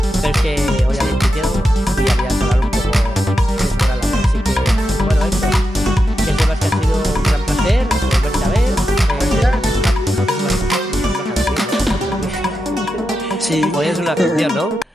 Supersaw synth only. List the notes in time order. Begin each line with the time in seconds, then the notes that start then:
Already playing: A4
0.36 A#4
0.68 A#4
1.00 C5
1.33 A4
1.65 A4
1.97 G4
2.41 G4
2.73 A4
3.38 A#4
3.81 C5
4.13 C5
4.46 A#4
4.78 A4
5.10 G4
5.43 F#4
5.86 F#4
6.18 G4
6.83 A4
7.26 A#4
7.59 A#4
7.91 C5
8.23 A4
8.56 A4
8.88 G4
9.31 G4
9.64 A4
10.28 A#4
10.72 C5
11.04 D5
11.36 D5
11.69 D5
12.01 G4
12.33 F#4
12.77 F#4
13.09 G4
13.74 A4
14.17 A#4
14.49 A#4